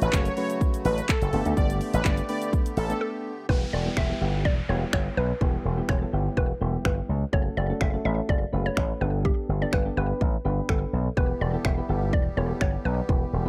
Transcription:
Already playing: C#3 F#3 A3 F#4
0.02 A1 B4, closed hi-hat, shaker
0.13 F#1 F#3 A3 C#4 F#4 A4 C#5, kick, clap, shaker
0.25 closed hi-hat, shaker
0.37 F#3 A3 C#4 F#4 B4 C#5, open hi-hat, shaker
0.50 closed hi-hat, shaker
0.61 kick, shaker
0.74 closed hi-hat, shaker
0.85 A1 B4, open hi-hat, shaker
0.98 closed hi-hat, shaker
1.09 A4, kick, clap, shaker
1.22 F#1, closed hi-hat, shaker
1.33 G1 D3 A3 B3 D4 G4 A4, open hi-hat, shaker
1.45 D2, closed hi-hat, shaker
1.57 G1 D5, kick, shaker
1.70 closed hi-hat, shaker
1.81 open hi-hat, shaker
1.94 A1 B4, closed hi-hat, shaker
2.05 G1 A3 B3 D4 G4 B4 D5, kick, clap, shaker
2.17 closed hi-hat, shaker
2.29 A3 B3 D4 G4 B4 D5, open hi-hat, shaker
2.42 closed hi-hat, shaker
2.53 kick, shaker
2.66 closed hi-hat, shaker
2.77 A1 A4, open hi-hat, shaker
2.89 A3 B3 D4 G4 A4, closed hi-hat, shaker
3.01 A4
3.49 E1 G3 B3 E4 G4 B4, kick, downlifter
3.73 E1 D5
3.85 G3 B3 E4 G4
3.97 E1 E5, finger snap, kick
4.10 G3 B3 E4 G4
4.21 G1 G3 B3 E4 G4
4.45 E1 D5, kick
4.69 E1 G3 B3 E4 G4 C#5
4.93 G1 C#5, finger snap, kick
5.17 B1 B4
5.41 E1 G3 B3 E4 G4, kick
5.65 E1
5.77 G3 B3 E4 G4
5.89 E1 C#5, finger snap, kick
6.01 G3 B3 E4 A4
6.13 G1 G3 B3 E4 G4
6.37 E1 B4, kick
6.61 E1 G3 B3 E4 G4
6.85 G1 B4, finger snap, kick
7.09 C#2
7.33 F#1 A3 C#4 F#4 A4 C#5, kick
7.57 F#1 D5
7.69 A3 C#4 F#4 A4
7.81 F#1 E5, finger snap, kick
7.93 A3 C#4 F#4 A4
8.04 A1 A3 C#4 F#4 A4 E5
8.29 F#1 D5, kick
8.52 F#1 A3 C#4 F#4 B4
8.66 C#5
8.77 A1, finger snap, kick
9.00 G1 B3 D4 G4 A4 B4
9.25 G4, kick
9.49 G1
9.61 B3 D4 G4 A4 D5
9.73 G1 B4, finger snap, kick
9.85 B3 D4 G4 A4
9.97 G1 B3 D4 G4 B4
10.21 A1, kick
10.45 G1 B3 D4 G4 B4
10.69 G1 A4, finger snap, kick
10.93 B1
11.17 E1 E3 G3 B3 E4 G4 B4, kick
11.41 E1 D5
11.53 B3 E4 G4 A4
11.65 E1 E5, finger snap, kick
11.77 B3 E4 G4 B4
11.89 G1 B3 E4 G4 A4
12.13 E1 D5, kick
12.37 E1 B3 E4 G4 A4 C#5
12.61 G1 C#5, finger snap, kick
12.85 B1 B4
13.09 E1 B3 E4 G4 B4, kick
13.33 E1

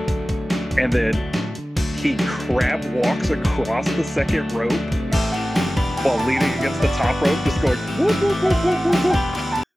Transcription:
Already playing: D3 F#3 A3 D4 F#4 A4
0.08 D2, kick, open hi-hat
0.29 D2, kick, open hi-hat
0.50 D2 D3 F#3 A3 D4 F#4, snare, open hi-hat
0.71 D2, kick, open hi-hat
0.92 D3, kick, open hi-hat
1.13 D2 F#3 A3 D4, kick, open hi-hat
1.33 A2, snare, open hi-hat
1.55 D3, open hi-hat
1.77 D2 D3 F#3 A3 D4, kick, open hi-hat, crash
1.97 F#3 A3 D4, open hi-hat
2.18 D2 F#3 A3 D4, snare, open hi-hat
2.39 A3 D4 F#4, open hi-hat
2.51 kick
2.60 D2 F#3 A3 D4, kick, open hi-hat
2.82 D2 A3, open hi-hat
3.03 D2 F#3 A3 D4, snare, open hi-hat
3.24 C3 A3 D4, kick, snare, open hi-hat
3.44 D2 D3 F#3 A3 D4, kick, open hi-hat
3.65 F#3 A3 D4, open hi-hat
3.86 D2 F#3 A3 D4, snare, open hi-hat
4.07 A3 D4 F#4, open hi-hat
4.18 kick, snare
4.28 D2 F#3 A3 D4, kick, open hi-hat
4.50 D2 A3, open hi-hat
4.70 D2 F#3 A3 D4, snare, open hi-hat
4.92 C3 A3 D4, kick, open hi-hat
5.11 A1 A2 E3 A3 E4 G4 E5 A5, kick, crash
5.16 C4
5.32 A2 G4 F#5, crash
5.36 E3 A3 C4 E4
5.54 F#1 A2 E3 A3 C4 E4 G4 G5, snare, tambourine, crash
5.77 E1 E3 G3 B3 D4 E4 G4 B5, kick, tambourine, crash
5.97 D2 E3 G3 B3 D4 E4 G4 G5, tambourine, crash
6.18 E1 E3 G3 B3 D4 E4 G4 A5, tambourine, crash
6.37 E3 G3 B3 D4 G5, snare, tambourine, crash
6.41 E1 E4 G4
6.59 E3 G3 B3 D4 E4 G4 E5, crash
6.63 F#1, tambourine
6.80 G1 G2 D3 G3 D4 D5 D6, kick, crash
6.84 B3 F#4, tambourine
7.01 G2 D3 G3 B3 D4 F#4 B4, kick, tambourine, crash
7.23 G1 G2 D3 G3 B3 D4 F#4, snare, tambourine, crash
7.44 B1 G2 D3 G3 B3 D4 F#4, kick, tambourine, crash
7.56 kick
7.65 A1 A2 E3 A3 C4 E4 G4 F#6, kick, tambourine, crash
7.87 A1 A2 E3 A3 C4 E4 G4, tambourine, crash
8.08 G1 A2 E3 A3 C4 E4 G4 E6, snare, tambourine, crash
8.29 A1 A2 E3 A3 C4 E4 G4 D6, tambourine, crash
8.45 E5 F#5
8.49 A1 A2 E3 A3 C4 E4 G4 C6, kick, tambourine, crash
8.67 A2 E3 A3 C4 E4 F#5
8.72 G4, tambourine, crash
8.89 A2 E3 A3 C4 E4 G5, snare, tambourine, crash
8.94 D2 G4
9.10 E1 E3 G3 B3 E4 G5, kick, tambourine, crash
9.14 D4 G4 B5
9.33 D2 E3 G3 B3 D4 E4 G4, tambourine, crash
9.52 E3 G3 B3 A5, tambourine, crash
9.56 E1 D4 E4 G4

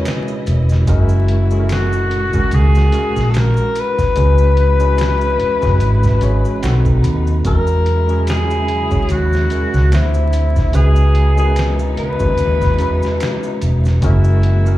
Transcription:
Already playing: C#3 G#3 B3 C#4 E4 F#4 G#4 A#4 B4 C#5 D#5
0.05 finger snap, snare, closed hi-hat, maracas
0.28 maracas
0.47 E1, closed hi-hat, maracas
0.69 snare, maracas
0.87 F#1 A#2 G#3 C#4 E4 F#4 A#4, kick, closed hi-hat, maracas
1.09 maracas
1.28 closed hi-hat
1.51 G#3 C#4 F#4 A4, maracas
1.59 A#4
1.69 F#4, finger snap, snare, closed hi-hat, maracas
1.93 maracas
2.11 closed hi-hat
2.33 G#3 C#4 F#4 A#4, kick, maracas
2.51 C#2 G#4, closed hi-hat, maracas
2.75 snare, maracas
2.92 G#3 C#4 F#4 A#4, closed hi-hat, maracas
3.16 A#1, snare, maracas
3.30 A4, closed hi-hat
3.34 A#4, finger snap, snare, maracas
3.57 maracas
3.76 closed hi-hat, maracas
3.80 B4
3.99 kick, snare, maracas
4.16 C#2 E3 G#3 C#4 E4 F#4 B4, closed hi-hat, maracas
4.38 maracas
4.57 closed hi-hat
4.80 G#3 C#4 F#4 B4, maracas
4.98 finger snap, snare, closed hi-hat, maracas
5.21 maracas
5.40 muted fingered electric bass stroke, closed hi-hat
5.61 F#1 G#3 C#4 F#4 B4, kick, snare, maracas
5.80 G#1, closed hi-hat, maracas
6.03 kick, snare, maracas
6.21 G#1 G#3 C#4 F#4 C#5 E5, closed hi-hat, maracas
6.45 maracas
6.62 B1 C3 A3 C4 D#4 F#4 A4 F#5, finger snap, snare, closed hi-hat, maracas
6.85 kick, maracas
7.04 D#2 B5, closed hi-hat, maracas
7.27 maracas
7.44 E2 C#3 F#3 G#3 C#4 E4 F#4 A#4, kick, closed hi-hat, maracas
7.67 maracas
7.86 closed hi-hat
8.08 G#3 C#4 F#4 G#4, maracas
8.27 G#4, finger snap, snare, closed hi-hat, maracas
8.51 maracas
8.68 closed hi-hat
8.90 G#3 C#4 F#4 C#5, kick, maracas
9.09 D#2 F#4, closed hi-hat, maracas
9.33 snare, maracas
9.50 G#3 C#4 F#4 A#4, closed hi-hat, maracas
9.74 C#2, snare, maracas
9.91 D2 D3 F3 A3 C4 D4 E4 G4 C5, finger snap, snare, closed hi-hat, maracas
10.14 maracas
10.33 closed hi-hat, maracas
10.56 kick, snare, maracas
10.73 C#2 C#3 G#3 B3 C#4 D#4 E4 F#4 G#4 B4, closed hi-hat, maracas
10.96 maracas
11.15 closed hi-hat
11.37 G#3 C#4 F#4 G#4 A#4, maracas
11.45 B4
11.56 finger snap, snare, closed hi-hat, maracas
11.79 maracas
11.97 B4, muted fingered electric bass stroke, closed hi-hat
12.19 D#2 G#3 C#4 F#4 B4, kick, maracas
12.38 D#2, closed hi-hat, maracas
12.61 kick, snare, maracas
12.78 E2 G#3 C#4 F#4 B4, closed hi-hat, maracas
13.02 snare, maracas
13.20 finger snap, snare, closed hi-hat, maracas
13.43 maracas
13.62 E1, closed hi-hat, maracas
13.85 snare, maracas
14.02 F#1 E3 G#3 A#3 C#4 E4 F#4 A#4, kick, closed hi-hat, maracas
14.24 maracas
14.43 closed hi-hat
14.66 G#3 C#4 F#4 A#4, maracas

